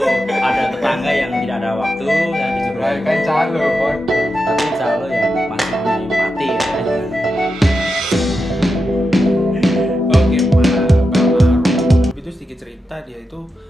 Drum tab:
CC |----------------|----------------|----------------|----------------|
HH |----------------|----------------|----------------|----------------|
CP |----------------|----------------|----x-------x---|----x-----------|
SD |----------------|----------------|----------------|------------o---|
BD |----------------|----------------|----------------|------------o---|

CC |x---------------|----------------|
HH |----------------|x-x-x-x-x-x-xxxx|
CP |----------------|----------------|
SD |o---o---o---o---|o---o---o---o---|
BD |----------------|o--o--o---o---o-|